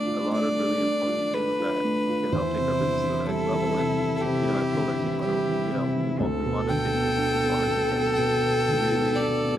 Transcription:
Already playing: felt piano D3 A3 D4 F4 A4, cello D4, fiddle D5
0.06 felt piano F4
0.31 felt piano A3, fiddle D5
0.56 felt piano A4
0.82 felt piano D4
1.07 felt piano F4
1.33 felt piano A4, fiddle B4
1.59 felt piano F4
1.84 felt piano A3
2.09 felt piano F4
2.30 felt piano E2, cello E4, fiddle C5
2.56 felt piano C3
2.79 felt piano D3
3.04 felt piano E3
3.26 felt piano G3, fiddle A4
3.51 felt piano E3
3.75 felt piano C3
4.00 felt piano E3
4.16 fiddle A4
4.21 felt piano C3, fiddle G4
4.49 felt piano E4
4.74 felt piano D3
4.99 felt piano E3
5.20 felt piano G3, fiddle G4
5.47 felt piano E3
5.72 felt piano C3
5.96 felt piano E3
6.20 felt piano D2, cello A4
6.45 felt piano B2
6.69 felt piano D3, fiddle G5
6.94 felt piano B3
7.18 felt piano D4
7.44 felt piano B3
7.67 felt piano B2
7.92 felt piano B3
8.14 felt piano B2, fiddle G5
8.42 felt piano B4
8.68 felt piano D3
8.92 felt piano B3
9.16 felt piano D4, fiddle D5
9.44 felt piano B3

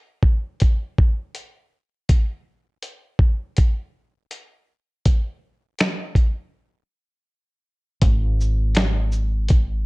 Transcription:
0.23 kick
0.60 kick, closed hi-hat
0.98 kick
1.35 closed hi-hat
2.09 kick, closed hi-hat
2.82 closed hi-hat
3.19 kick
3.57 kick, closed hi-hat
4.31 closed hi-hat
5.06 kick, closed hi-hat
5.79 finger snap, snare, closed hi-hat
6.15 kick, closed hi-hat
8.02 upright bass G#1, kick, closed hi-hat
8.41 shaker
8.75 finger snap, snare, closed hi-hat
9.12 shaker
9.48 kick, closed hi-hat

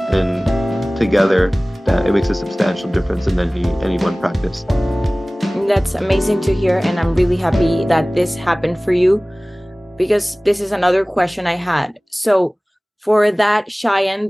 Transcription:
Already playing: upright piano G3 B3 D4 F#4, alto saxophone E5
0.12 upright bass G1, kick, ride, low conga, shaker
0.33 snare, shaker
0.46 upright bass A1, upright piano A#3 C#4 E4 G4, kick, ride, high conga, shaker
0.68 snare, shaker
0.82 upright bass C#2, ride, shaker
1.03 high conga, shaker
1.16 snare, hi-hat pedal, ride, shaker
1.38 kick, high conga, shaker
1.53 upright bass A1, kick, ride, low conga, shaker
1.74 ride, shaker
1.87 upright bass D2, upright piano A3 C4 E4 F4, kick, ride, shaker
2.08 shaker
2.22 kick, ride, shaker
2.44 snare, ride, shaker
2.58 snare, hi-hat pedal, ride, shaker
2.79 high conga, shaker
2.93 upright bass C2, kick, ride, low conga, shaker
3.15 snare, shaker
3.28 kick, ride, high conga, shaker
3.50 shaker
3.63 upright piano A3 C4 E4 G4, kick, ride, shaker
3.85 high conga, shaker
3.98 snare, hi-hat pedal, ride, shaker
4.20 high conga, shaker
4.35 upright bass A1, kick, ride, low conga, shaker
4.56 ride, shaker
4.68 upright bass B1, upright piano A3 C#4 D4 F4, kick, ride, shaker
4.91 shaker
5.04 kick, ride, shaker
5.27 ride, shaker
5.40 snare, hi-hat pedal, ride, shaker
5.62 high conga, shaker
5.76 upright bass E2, kick, ride, low conga, shaker
5.97 snare, ride, shaker
6.10 upright bass E3, upright piano G#3 B3 D4 F#4, kick, ride, high conga, shaker
6.32 shaker
6.47 upright bass G#2, kick, ride, shaker
6.68 ride, high conga, shaker
6.81 snare, hi-hat pedal, ride, shaker
7.03 upright bass E2, kick, high conga, shaker
7.17 upright bass G#1, kick, ride, low conga, shaker
7.39 ride, shaker
7.50 upright bass A1, upright piano G3 A#3 C#4, kick, snare, high conga
7.55 upright piano E4

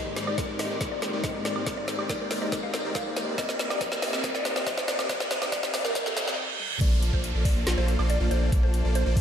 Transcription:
Already playing: string section G#2 D#3 A#3 C4 G4 D5, supersaw synth G#3 D#4 G4 A#4 C5 D5, synth pluck D#5, riser
0.16 snare, closed hi-hat
0.27 supersaw synth G#3 D#4 G4 A#4 C5 D5, synth pluck D5, high woodblock
0.38 kick, snare, closed hi-hat
0.49 supersaw synth G#3 D#4 G4 A#4 C5 D5
0.59 synth pluck D#5, snare, open hi-hat
0.70 supersaw synth G#3 D#4 G4 A#4 C5 D5
0.81 supersaw synth G#3 D#4 G4 A#4 C5 D5, kick, snare, closed hi-hat
0.92 supersaw synth G#3 D#4 G4 A#4 C5 D#5, synth pluck D5
1.02 snare, closed hi-hat
1.13 supersaw synth G#3 D#4 G4 A#4 C5 D5
1.24 synth pluck D#5, kick, snare, closed hi-hat
1.34 supersaw synth G#3 D#4 G4 A#4 C5 D5
1.45 supersaw synth G#3 D#4 G4 A#4 C5 D5, synth pluck D5, snare, closed hi-hat
1.56 high woodblock
1.66 supersaw synth G#3 D#4 G4 A#4 C5 D5, kick, snare, closed hi-hat
1.77 synth pluck D5
1.88 snare, closed hi-hat
1.99 supersaw synth G#3 D#4 G4 A#4 C5 D5, high woodblock
2.09 synth pluck D5, kick, snare, closed hi-hat
2.20 supersaw synth G#3 D#4 G4 A#4 C5 D5
2.31 snare, open hi-hat
2.42 supersaw synth G#3 D#4 G4 A#4 C5 D5, synth pluck D#5
2.52 supersaw synth G#3 D#4 G4 A#4 C5 D5, kick, snare, closed hi-hat
2.63 supersaw synth G#3 D#4 G4 A#4 C5 D#5, synth pluck F5
2.74 snare, closed hi-hat
2.85 supersaw synth G#3 D#4 G4 A#4 C5 D5
2.95 synth pluck F5, kick, snare, closed hi-hat
3.06 supersaw synth G#3 D#4 G4 A#4 C5 D5
3.16 supersaw synth G#3 D#4 G4 A#4 C5 D5, snare, closed hi-hat
3.38 string section C3 D#4, supersaw synth C4 G4 A#4 D5 D#5, synth pluck D#5, kick, snare, closed hi-hat
3.49 snare
3.59 snare, closed hi-hat
3.70 supersaw synth C4 G4 A#4 D5 D#5, synth pluck D5, snare, high woodblock
3.81 kick, snare, closed hi-hat
3.92 supersaw synth C4 G4 A#4 D5 D#5, snare
4.02 synth pluck D#5, snare, open hi-hat
4.13 supersaw synth C4 G4 A#4 D5 D#5, snare
4.24 supersaw synth C4 G4 A#4 D5 D#5, kick, snare, closed hi-hat
4.35 supersaw synth C4 G4 A#4 D5 D#5, synth pluck D5, snare
4.45 snare, closed hi-hat
4.56 supersaw synth C4 G4 A#4 D5 D#5, snare
4.66 synth pluck D#5, kick, snare, closed hi-hat
4.77 supersaw synth C4 G4 A#4 D5 D#5, snare
4.88 supersaw synth C4 G4 A#4 D5 D#5, synth pluck D5, snare, closed hi-hat
4.99 snare, high woodblock
5.09 supersaw synth C4 G4 A#4 D5 D#5, kick, snare, closed hi-hat
5.20 synth pluck D5, snare
5.31 snare, closed hi-hat
5.42 supersaw synth C4 G4 A#4 D5 D#5, snare, high woodblock
5.52 synth pluck D5, kick, snare, closed hi-hat
5.63 supersaw synth C4 G4 A#4 D5 D#5, snare
5.74 snare, open hi-hat, high woodblock
5.85 supersaw synth C4 G4 A#4 D5 D#5, synth pluck A#4, snare
5.95 supersaw synth C4 G4 A#4 D5 D#5, kick, snare, closed hi-hat, reverse cymbal
6.06 supersaw synth C4 G4 A#4 D5 D#5, synth pluck A4, snare
6.17 snare, closed hi-hat
6.27 supersaw synth C4 G4 A#4 D5 D#5, snare
6.60 high tom
6.71 mid tom
6.81 sub bass A#1, string section A3 A#3 D4, supersaw synth A#3 F4 A4 C5 D5, synth pluck D5, kick, closed hi-hat, crash, downlifter
7.03 closed hi-hat
7.13 sub bass A#1, supersaw synth A#3 F4 A4 C5 D5, synth pluck C5, kick
7.24 closed hi-hat
7.34 sub bass A#1, supersaw synth A#3 F4 A4 C5 D5
7.45 synth pluck D5, kick, open hi-hat
7.56 sub bass A#1, supersaw synth A#3 F4 A4 C5 D5
7.67 sub bass A#1, supersaw synth A#3 F4 A4 C5 D5, snare, closed hi-hat
7.77 sub bass A#1, supersaw synth A#3 F4 A4 C5 F5, synth pluck C5
7.88 closed hi-hat
7.99 sub bass A#1, supersaw synth A#3 F4 A4 C5 D5, high woodblock
8.10 synth pluck D5, closed hi-hat
8.20 sub bass A#1, supersaw synth A#3 F4 A4 C5 D5
8.31 sub bass A#1, supersaw synth A#3 F4 A4 C5 D5, synth pluck C5, closed hi-hat
8.52 sub bass A#1, supersaw synth A#3 F4 A4 C5 D5, kick, closed hi-hat
8.63 synth pluck C5
8.74 closed hi-hat
8.85 sub bass A#1, supersaw synth A#3 F4 A4 C5 D5
8.95 synth pluck C5, closed hi-hat
9.06 sub bass A#1, supersaw synth A#3 F4 A4 C5 D5
9.17 kick, open hi-hat

